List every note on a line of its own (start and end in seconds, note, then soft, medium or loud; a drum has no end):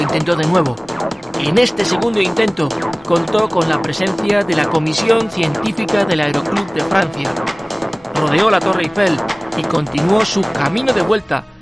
0.00 0.11 E2 loud
0.00 11.11 E3 medium
0.09 0.16 E1 medium
0.09 0.18 A#2 medium
0.09 closed hi-hat medium
0.20 0.33 D2 medium
0.20 kick loud
0.20 closed hi-hat medium
0.32 0.39 D1 medium
0.32 0.38 E3 medium
0.32 closed hi-hat medium
0.43 0.51 D1 loud
0.43 open hi-hat loud
0.55 0.62 D1 medium
0.55 0.58 A2 medium
0.55 closed hi-hat medium
0.66 0.70 E2 medium
0.66 kick loud
0.66 closed hi-hat medium
0.77 0.85 E1 medium
0.77 closed hi-hat medium
0.88 0.96 E1 loud
0.88 1.02 E2 loud
0.88 open hi-hat loud
1.00 1.07 E1 loud
1.00 1.09 A#2 medium
1.00 closed hi-hat medium
1.11 1.21 D2 medium
1.11 kick loud
1.11 closed hi-hat medium
1.23 1.30 E1 medium
1.23 open hi-hat medium
1.34 1.42 E1 loud
1.34 1.44 E3 medium
1.34 open hi-hat loud
1.46 1.53 E1 medium
1.46 1.49 A2 loud
1.46 closed hi-hat medium
1.57 1.66 E3 medium
1.57 kick loud
1.57 closed hi-hat medium
1.68 1.72 E1 medium
1.68 1.76 E1 medium
1.68 closed hi-hat medium
1.79 1.87 D1 loud
1.79 1.93 E2 loud
1.79 open hi-hat loud
1.91 1.98 E1 medium
1.91 2.00 A#2 medium
1.91 closed hi-hat medium
2.02 2.15 D2 medium
2.02 kick loud
2.02 closed hi-hat medium
2.14 2.21 E1 medium
2.14 2.20 E3 medium
2.14 closed hi-hat medium
2.25 2.33 E1 loud
2.25 open hi-hat loud
2.37 2.44 E1 loud
2.37 2.40 A2 medium
2.37 closed hi-hat medium
2.48 2.52 E2 medium
2.48 kick loud
2.48 closed hi-hat medium
2.59 2.67 E1 medium
2.59 closed hi-hat medium
2.70 2.78 E1 loud
2.70 2.84 E2 loud
2.70 open hi-hat loud
2.82 2.89 E1 medium
2.82 2.91 A#2 medium
2.82 closed hi-hat medium
2.93 3.03 D2 medium
2.93 kick loud
2.93 closed hi-hat medium
3.05 3.12 E1 medium
3.05 closed hi-hat medium
3.16 3.23 E1 loud
3.16 3.26 E3 medium
3.16 open hi-hat loud
3.28 3.35 E1 loud
3.28 3.31 A2 loud
3.28 closed hi-hat medium
3.39 3.48 E3 medium
3.39 kick loud
3.39 closed hi-hat medium
3.50 3.57 E1 medium
3.50 3.54 E1 medium
3.50 closed hi-hat medium
3.61 3.69 E1 loud
3.61 3.75 E2 loud
3.61 open hi-hat loud
3.73 3.80 E1 medium
3.73 3.82 A#2 medium
3.73 closed hi-hat medium
3.84 3.97 D2 medium
3.84 kick loud
3.84 closed hi-hat medium
3.96 4.03 D1 medium
3.96 4.02 E3 medium
3.96 closed hi-hat medium
4.07 4.14 D1 loud
4.07 open hi-hat loud
4.18 4.26 D1 medium
4.18 4.22 A2 medium
4.18 closed hi-hat medium
4.30 4.33 E2 medium
4.30 kick loud
4.30 closed hi-hat medium
4.41 4.48 E1 medium
4.41 closed hi-hat medium
4.52 4.60 E1 medium
4.52 4.65 E2 medium
4.52 open hi-hat loud
4.64 4.71 E1 loud
4.64 4.73 A#2 medium
4.64 closed hi-hat medium
4.75 4.85 D2 medium
4.75 kick loud
4.75 closed hi-hat medium
4.86 4.94 E1 medium
4.86 open hi-hat medium
4.98 5.05 E1 loud
4.98 5.07 E3 medium
4.98 open hi-hat loud
5.09 5.17 E1 medium
5.09 5.13 A2 loud
5.09 closed hi-hat soft
5.20 5.30 E3 medium
5.20 kick loud
5.20 closed hi-hat medium
5.32 5.36 E1 medium
5.32 5.39 E1 medium
5.32 closed hi-hat medium
5.43 5.51 D1 loud
5.43 5.56 E2 loud
5.43 open hi-hat loud
5.55 5.62 E1 medium
5.55 5.64 A#2 medium
5.55 closed hi-hat medium
5.66 5.79 D2 medium
5.66 kick loud
5.66 closed hi-hat medium
5.77 5.85 G1 medium
5.77 5.84 E3 medium
5.77 closed hi-hat medium
5.89 5.96 G1 loud
5.89 open hi-hat loud
6.00 6.07 G1 medium
6.00 6.04 A2 medium
6.00 closed hi-hat medium
6.11 6.15 E2 medium
6.11 kick loud
6.11 closed hi-hat medium
6.23 6.30 E1 medium
6.23 closed hi-hat soft
6.34 6.42 E1 loud
6.34 6.47 E2 medium
6.34 mid tom loud
6.34 open hi-hat loud
6.45 6.53 E1 medium
6.45 6.55 A#2 medium
6.45 closed hi-hat soft
6.57 6.66 D2 medium
6.57 kick loud
6.57 clap loud
6.57 closed hi-hat medium
6.68 6.76 E1 medium
6.68 closed hi-hat soft
6.79 6.87 E1 loud
6.79 6.89 E3 medium
6.79 open hi-hat loud
6.91 6.98 E1 medium
6.91 6.95 A2 loud
6.91 closed hi-hat soft
6.91 mid tom medium
7.02 7.12 E3 medium
7.02 kick loud
7.02 closed hi-hat medium
7.14 7.21 E1 medium
7.14 7.18 E1 medium
7.14 closed hi-hat medium
7.25 7.32 E1 loud
7.25 7.38 E2 loud
7.25 open hi-hat loud
7.36 7.44 E1 medium
7.36 7.46 A#2 medium
7.36 closed hi-hat soft
7.48 7.61 D2 medium
7.48 kick loud
7.48 clap loud
7.48 closed hi-hat medium
7.59 7.66 D1 medium
7.59 7.65 E3 medium
7.59 closed hi-hat soft
7.70 7.78 D1 loud
7.70 open hi-hat loud
7.82 7.89 D1 loud
7.82 7.86 A2 medium
7.82 closed hi-hat soft
7.82 mid tom loud
7.93 7.97 E2 medium
7.93 kick loud
7.93 closed hi-hat medium
8.05 8.12 E1 loud
8.05 closed hi-hat soft
8.16 8.23 E1 loud
8.16 8.29 E2 loud
8.16 clap soft
8.16 mid tom loud
8.16 open hi-hat loud
8.27 8.35 E1 medium
8.27 8.37 A#2 medium
8.27 closed hi-hat soft
8.39 kick loud
8.39 clap loud
8.39 closed hi-hat medium
8.50 8.57 E1 medium
8.50 open hi-hat medium
8.61 8.69 E1 loud
8.61 8.71 E3 medium
8.61 open hi-hat loud
8.73 8.80 E1 loud
8.73 8.77 A2 loud
8.73 closed hi-hat medium
8.73 mid tom medium
8.84 8.94 E3 medium
8.84 kick loud
8.84 closed hi-hat medium
8.96 9.03 E1 medium
8.96 8.99 E1 medium
8.96 closed hi-hat medium
9.07 9.14 D1 loud
9.07 9.20 E2 loud
9.07 open hi-hat loud
9.18 9.26 E1 medium
9.18 9.28 A#2 medium
9.18 closed hi-hat medium
9.30 kick loud
9.30 clap loud
9.30 closed hi-hat medium
9.41 9.48 E1 medium
9.41 9.47 E3 medium
9.41 closed hi-hat medium
9.52 9.60 E1 loud
9.52 open hi-hat loud
9.64 9.71 E1 medium
9.64 9.68 A2 medium
9.64 closed hi-hat medium
9.64 mid tom medium
9.75 9.79 E2 medium
9.75 kick loud
9.75 closed hi-hat medium
9.87 9.94 E1 medium
9.87 closed hi-hat medium
9.98 10.05 E1 loud
9.98 10.11 E2 loud
9.98 mid tom loud
9.98 open hi-hat loud
10.09 10.17 E1 medium
10.09 10.19 A#2 medium
10.09 closed hi-hat soft
10.20 10.30 D2 medium
10.20 kick loud
10.20 clap loud
10.20 closed hi-hat medium
10.32 10.39 E1 medium
10.32 closed hi-hat soft
10.43 10.51 E1 loud
10.43 10.53 E3 medium
10.43 open hi-hat loud
10.55 10.62 E1 medium
10.55 10.59 A2 loud
10.55 closed hi-hat medium
10.55 mid tom medium
10.66 10.75 E3 medium
10.66 kick loud
10.66 closed hi-hat medium
10.77 10.81 E1 medium
10.77 10.85 E1 medium
10.77 closed hi-hat medium
10.89 10.96 E1 loud
10.89 11.02 E2 loud
10.89 open hi-hat loud
11.00 11.07 E1 medium
11.00 11.09 A#2 medium
11.00 closed hi-hat medium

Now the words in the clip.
intentó de nuevo. En este segundo intento contó con la presencia de la Comisión Científica del Aeroclub de Francia. Rodeó la Torre Eiffel y continuó su camino de vuelta